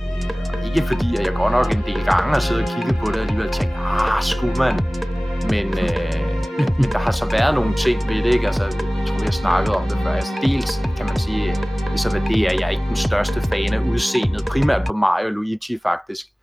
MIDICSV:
0, 0, Header, 1, 5, 480
1, 0, Start_track
1, 0, Key_signature, -4, "minor"
1, 0, Tempo, 472441
1, 1739, Time_signature, 4, 2, 24, 8
1, 15137, End_track
2, 0, Start_track
2, 0, Title_t, "Synth texture"
2, 0, Program_c, 0, 99
2, 0, Note_on_c, 0, 60, 88
2, 0, Note_on_c, 0, 84, 86
2, 15137, Note_off_c, 0, 60, 0
2, 15137, Note_off_c, 0, 84, 0
2, 15137, End_track
3, 0, Start_track
3, 0, Title_t, "String section"
3, 0, Program_c, 1, 48
3, 0, Note_on_c, 1, 53, 83
3, 0, Note_on_c, 1, 75, 86
3, 248, Note_on_c, 1, 65, 91
3, 993, Note_off_c, 1, 75, 0
3, 1020, Note_on_c, 1, 68, 91
3, 1055, Note_on_c, 1, 72, 83
3, 4493, Note_on_c, 1, 70, 96
3, 4620, Note_off_c, 1, 68, 0
3, 7505, Note_off_c, 1, 53, 0
3, 7506, Note_off_c, 1, 72, 0
3, 7508, Note_on_c, 1, 55, 77
3, 7927, Note_on_c, 1, 67, 94
3, 8521, Note_off_c, 1, 65, 0
3, 15137, Note_off_c, 1, 55, 0
3, 15137, Note_off_c, 1, 67, 0
3, 15137, Note_off_c, 1, 70, 0
3, 15137, End_track
4, 0, Start_track
4, 0, Title_t, "Sub bass"
4, 0, Program_c, 2, 38
4, 0, Note_on_c, 2, 29, 96
4, 2138, Note_on_c, 2, 32, 81
4, 2153, Note_off_c, 2, 29, 0
4, 2689, Note_off_c, 2, 32, 0
4, 2940, Note_on_c, 2, 29, 97
4, 3167, Note_off_c, 2, 29, 0
4, 3174, Note_on_c, 2, 29, 99
4, 3646, Note_off_c, 2, 29, 0
4, 3659, Note_on_c, 2, 29, 100
4, 5975, Note_on_c, 2, 32, 84
4, 5991, Note_off_c, 2, 29, 0
4, 6528, Note_off_c, 2, 32, 0
4, 6780, Note_on_c, 2, 29, 100
4, 7007, Note_off_c, 2, 29, 0
4, 7018, Note_on_c, 2, 29, 101
4, 7488, Note_off_c, 2, 29, 0
4, 7501, Note_on_c, 2, 31, 102
4, 9816, Note_on_c, 2, 34, 83
4, 9832, Note_off_c, 2, 31, 0
4, 10369, Note_off_c, 2, 34, 0
4, 10614, Note_on_c, 2, 31, 101
4, 10843, Note_off_c, 2, 31, 0
4, 10854, Note_on_c, 2, 31, 99
4, 11326, Note_off_c, 2, 31, 0
4, 11336, Note_on_c, 2, 31, 101
4, 13651, Note_on_c, 2, 34, 85
4, 13667, Note_off_c, 2, 31, 0
4, 14206, Note_off_c, 2, 34, 0
4, 14457, Note_on_c, 2, 31, 100
4, 14685, Note_off_c, 2, 31, 0
4, 14693, Note_on_c, 2, 31, 78
4, 14923, Note_off_c, 2, 31, 0
4, 14933, Note_on_c, 2, 34, 93
4, 15137, Note_off_c, 2, 34, 0
4, 15137, End_track
5, 0, Start_track
5, 0, Title_t, "Drums"
5, 217, Note_on_c, 9, 42, 57
5, 300, Note_on_c, 9, 37, 105
5, 319, Note_off_c, 9, 42, 0
5, 401, Note_off_c, 9, 37, 0
5, 459, Note_on_c, 9, 42, 56
5, 544, Note_on_c, 9, 37, 58
5, 560, Note_off_c, 9, 42, 0
5, 646, Note_off_c, 9, 37, 0
5, 783, Note_on_c, 9, 42, 57
5, 884, Note_off_c, 9, 42, 0
5, 941, Note_on_c, 9, 77, 67
5, 1020, Note_on_c, 9, 36, 104
5, 1043, Note_off_c, 9, 77, 0
5, 1122, Note_off_c, 9, 36, 0
5, 1178, Note_on_c, 9, 42, 56
5, 1266, Note_off_c, 9, 42, 0
5, 1266, Note_on_c, 9, 37, 107
5, 1266, Note_on_c, 9, 42, 59
5, 1368, Note_off_c, 9, 37, 0
5, 1368, Note_off_c, 9, 42, 0
5, 1662, Note_on_c, 9, 42, 31
5, 1739, Note_on_c, 9, 36, 118
5, 1744, Note_off_c, 9, 42, 0
5, 1744, Note_on_c, 9, 42, 58
5, 1841, Note_off_c, 9, 36, 0
5, 1846, Note_off_c, 9, 42, 0
5, 1986, Note_on_c, 9, 37, 62
5, 2087, Note_off_c, 9, 37, 0
5, 2137, Note_on_c, 9, 36, 64
5, 2145, Note_on_c, 9, 42, 60
5, 2145, Note_on_c, 9, 77, 37
5, 2221, Note_on_c, 9, 37, 107
5, 2238, Note_off_c, 9, 36, 0
5, 2246, Note_off_c, 9, 42, 0
5, 2246, Note_off_c, 9, 77, 0
5, 2323, Note_off_c, 9, 37, 0
5, 2382, Note_on_c, 9, 42, 56
5, 2484, Note_off_c, 9, 42, 0
5, 2710, Note_on_c, 9, 42, 59
5, 2812, Note_off_c, 9, 42, 0
5, 2863, Note_on_c, 9, 77, 66
5, 2940, Note_on_c, 9, 36, 108
5, 2964, Note_off_c, 9, 77, 0
5, 3042, Note_off_c, 9, 36, 0
5, 3105, Note_on_c, 9, 42, 58
5, 3186, Note_off_c, 9, 42, 0
5, 3186, Note_on_c, 9, 37, 106
5, 3186, Note_on_c, 9, 42, 60
5, 3287, Note_off_c, 9, 37, 0
5, 3287, Note_off_c, 9, 42, 0
5, 3337, Note_on_c, 9, 36, 106
5, 3343, Note_on_c, 9, 77, 64
5, 3439, Note_off_c, 9, 36, 0
5, 3445, Note_off_c, 9, 77, 0
5, 3582, Note_on_c, 9, 42, 33
5, 3582, Note_on_c, 9, 77, 62
5, 3659, Note_on_c, 9, 36, 122
5, 3666, Note_off_c, 9, 42, 0
5, 3666, Note_on_c, 9, 42, 59
5, 3683, Note_off_c, 9, 77, 0
5, 3761, Note_off_c, 9, 36, 0
5, 3768, Note_off_c, 9, 42, 0
5, 4056, Note_on_c, 9, 42, 57
5, 4138, Note_on_c, 9, 37, 109
5, 4158, Note_off_c, 9, 42, 0
5, 4240, Note_off_c, 9, 37, 0
5, 4298, Note_on_c, 9, 42, 57
5, 4385, Note_on_c, 9, 37, 62
5, 4399, Note_off_c, 9, 42, 0
5, 4487, Note_off_c, 9, 37, 0
5, 4626, Note_on_c, 9, 42, 58
5, 4727, Note_off_c, 9, 42, 0
5, 4780, Note_on_c, 9, 77, 64
5, 4860, Note_on_c, 9, 36, 110
5, 4882, Note_off_c, 9, 77, 0
5, 4962, Note_off_c, 9, 36, 0
5, 5020, Note_on_c, 9, 42, 57
5, 5100, Note_off_c, 9, 42, 0
5, 5100, Note_on_c, 9, 37, 112
5, 5100, Note_on_c, 9, 42, 57
5, 5201, Note_off_c, 9, 37, 0
5, 5201, Note_off_c, 9, 42, 0
5, 5497, Note_on_c, 9, 42, 32
5, 5580, Note_off_c, 9, 42, 0
5, 5580, Note_on_c, 9, 36, 119
5, 5580, Note_on_c, 9, 42, 55
5, 5682, Note_off_c, 9, 36, 0
5, 5682, Note_off_c, 9, 42, 0
5, 5819, Note_on_c, 9, 37, 64
5, 5921, Note_off_c, 9, 37, 0
5, 5977, Note_on_c, 9, 36, 64
5, 5977, Note_on_c, 9, 42, 54
5, 5977, Note_on_c, 9, 77, 35
5, 6058, Note_on_c, 9, 37, 111
5, 6078, Note_off_c, 9, 36, 0
5, 6079, Note_off_c, 9, 42, 0
5, 6079, Note_off_c, 9, 77, 0
5, 6160, Note_off_c, 9, 37, 0
5, 6217, Note_on_c, 9, 42, 54
5, 6318, Note_off_c, 9, 42, 0
5, 6536, Note_on_c, 9, 42, 56
5, 6638, Note_off_c, 9, 42, 0
5, 6695, Note_on_c, 9, 77, 62
5, 6780, Note_on_c, 9, 36, 107
5, 6797, Note_off_c, 9, 77, 0
5, 6882, Note_off_c, 9, 36, 0
5, 6937, Note_on_c, 9, 42, 54
5, 7023, Note_off_c, 9, 42, 0
5, 7023, Note_on_c, 9, 37, 112
5, 7023, Note_on_c, 9, 42, 56
5, 7124, Note_off_c, 9, 37, 0
5, 7124, Note_off_c, 9, 42, 0
5, 7178, Note_on_c, 9, 36, 105
5, 7178, Note_on_c, 9, 77, 58
5, 7280, Note_off_c, 9, 36, 0
5, 7280, Note_off_c, 9, 77, 0
5, 7419, Note_on_c, 9, 42, 31
5, 7419, Note_on_c, 9, 77, 59
5, 7497, Note_off_c, 9, 42, 0
5, 7497, Note_on_c, 9, 42, 53
5, 7501, Note_on_c, 9, 36, 117
5, 7520, Note_off_c, 9, 77, 0
5, 7599, Note_off_c, 9, 42, 0
5, 7603, Note_off_c, 9, 36, 0
5, 7894, Note_on_c, 9, 42, 53
5, 7977, Note_on_c, 9, 37, 105
5, 7996, Note_off_c, 9, 42, 0
5, 8078, Note_off_c, 9, 37, 0
5, 8134, Note_on_c, 9, 42, 53
5, 8215, Note_on_c, 9, 37, 60
5, 8235, Note_off_c, 9, 42, 0
5, 8316, Note_off_c, 9, 37, 0
5, 8453, Note_on_c, 9, 42, 53
5, 8554, Note_off_c, 9, 42, 0
5, 8610, Note_on_c, 9, 77, 61
5, 8699, Note_on_c, 9, 36, 105
5, 8711, Note_off_c, 9, 77, 0
5, 8801, Note_off_c, 9, 36, 0
5, 8851, Note_on_c, 9, 42, 53
5, 8933, Note_off_c, 9, 42, 0
5, 8933, Note_on_c, 9, 37, 107
5, 8933, Note_on_c, 9, 42, 55
5, 9035, Note_off_c, 9, 37, 0
5, 9035, Note_off_c, 9, 42, 0
5, 9335, Note_on_c, 9, 42, 29
5, 9417, Note_off_c, 9, 42, 0
5, 9417, Note_on_c, 9, 42, 52
5, 9418, Note_on_c, 9, 36, 113
5, 9518, Note_off_c, 9, 42, 0
5, 9520, Note_off_c, 9, 36, 0
5, 9659, Note_on_c, 9, 37, 60
5, 9761, Note_off_c, 9, 37, 0
5, 9815, Note_on_c, 9, 42, 53
5, 9815, Note_on_c, 9, 77, 37
5, 9816, Note_on_c, 9, 36, 61
5, 9895, Note_on_c, 9, 37, 101
5, 9917, Note_off_c, 9, 36, 0
5, 9917, Note_off_c, 9, 42, 0
5, 9917, Note_off_c, 9, 77, 0
5, 9997, Note_off_c, 9, 37, 0
5, 10055, Note_on_c, 9, 42, 54
5, 10157, Note_off_c, 9, 42, 0
5, 10377, Note_on_c, 9, 42, 51
5, 10478, Note_off_c, 9, 42, 0
5, 10533, Note_on_c, 9, 77, 64
5, 10617, Note_on_c, 9, 36, 102
5, 10635, Note_off_c, 9, 77, 0
5, 10718, Note_off_c, 9, 36, 0
5, 10777, Note_on_c, 9, 42, 53
5, 10861, Note_off_c, 9, 42, 0
5, 10861, Note_on_c, 9, 37, 104
5, 10861, Note_on_c, 9, 42, 54
5, 10963, Note_off_c, 9, 37, 0
5, 10963, Note_off_c, 9, 42, 0
5, 11014, Note_on_c, 9, 36, 100
5, 11015, Note_on_c, 9, 77, 62
5, 11115, Note_off_c, 9, 36, 0
5, 11116, Note_off_c, 9, 77, 0
5, 11257, Note_on_c, 9, 42, 31
5, 11257, Note_on_c, 9, 77, 60
5, 11336, Note_on_c, 9, 36, 111
5, 11338, Note_off_c, 9, 42, 0
5, 11338, Note_on_c, 9, 42, 55
5, 11359, Note_off_c, 9, 77, 0
5, 11438, Note_off_c, 9, 36, 0
5, 11439, Note_off_c, 9, 42, 0
5, 11734, Note_on_c, 9, 42, 55
5, 11815, Note_on_c, 9, 37, 102
5, 11835, Note_off_c, 9, 42, 0
5, 11917, Note_off_c, 9, 37, 0
5, 11972, Note_on_c, 9, 42, 55
5, 12055, Note_on_c, 9, 37, 57
5, 12074, Note_off_c, 9, 42, 0
5, 12157, Note_off_c, 9, 37, 0
5, 12297, Note_on_c, 9, 42, 56
5, 12399, Note_off_c, 9, 42, 0
5, 12457, Note_on_c, 9, 77, 67
5, 12536, Note_on_c, 9, 36, 101
5, 12559, Note_off_c, 9, 77, 0
5, 12638, Note_off_c, 9, 36, 0
5, 12693, Note_on_c, 9, 42, 53
5, 12779, Note_off_c, 9, 42, 0
5, 12779, Note_on_c, 9, 37, 102
5, 12779, Note_on_c, 9, 42, 57
5, 12881, Note_off_c, 9, 37, 0
5, 12881, Note_off_c, 9, 42, 0
5, 13172, Note_on_c, 9, 42, 32
5, 13254, Note_off_c, 9, 42, 0
5, 13254, Note_on_c, 9, 42, 57
5, 13257, Note_on_c, 9, 36, 116
5, 13356, Note_off_c, 9, 42, 0
5, 13358, Note_off_c, 9, 36, 0
5, 13499, Note_on_c, 9, 37, 60
5, 13601, Note_off_c, 9, 37, 0
5, 13653, Note_on_c, 9, 36, 61
5, 13656, Note_on_c, 9, 42, 58
5, 13737, Note_on_c, 9, 37, 99
5, 13754, Note_off_c, 9, 36, 0
5, 13758, Note_off_c, 9, 42, 0
5, 13839, Note_off_c, 9, 37, 0
5, 13894, Note_on_c, 9, 42, 58
5, 13996, Note_off_c, 9, 42, 0
5, 14220, Note_on_c, 9, 42, 57
5, 14322, Note_off_c, 9, 42, 0
5, 14375, Note_on_c, 9, 77, 70
5, 14457, Note_on_c, 9, 36, 107
5, 14477, Note_off_c, 9, 77, 0
5, 14558, Note_off_c, 9, 36, 0
5, 14615, Note_on_c, 9, 42, 55
5, 14698, Note_off_c, 9, 42, 0
5, 14698, Note_on_c, 9, 37, 105
5, 14698, Note_on_c, 9, 42, 58
5, 14799, Note_off_c, 9, 37, 0
5, 14799, Note_off_c, 9, 42, 0
5, 14856, Note_on_c, 9, 36, 102
5, 14859, Note_on_c, 9, 42, 33
5, 14859, Note_on_c, 9, 77, 67
5, 14957, Note_off_c, 9, 36, 0
5, 14961, Note_off_c, 9, 42, 0
5, 14961, Note_off_c, 9, 77, 0
5, 15098, Note_on_c, 9, 42, 32
5, 15098, Note_on_c, 9, 77, 65
5, 15137, Note_off_c, 9, 42, 0
5, 15137, Note_off_c, 9, 77, 0
5, 15137, End_track
0, 0, End_of_file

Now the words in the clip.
ikke fordi, at jeg godt nok en del gange har siddet og kigget på det, og alligevel tænkt, ah, skulle man? Men, øh, men, men der har så været nogle ting ved det, ikke? Altså, jeg tror, vi har snakket om det før. Altså, dels kan man sige, det er så hvad det er. Jeg er ikke den største fan af udseendet, primært på Mario og Luigi faktisk.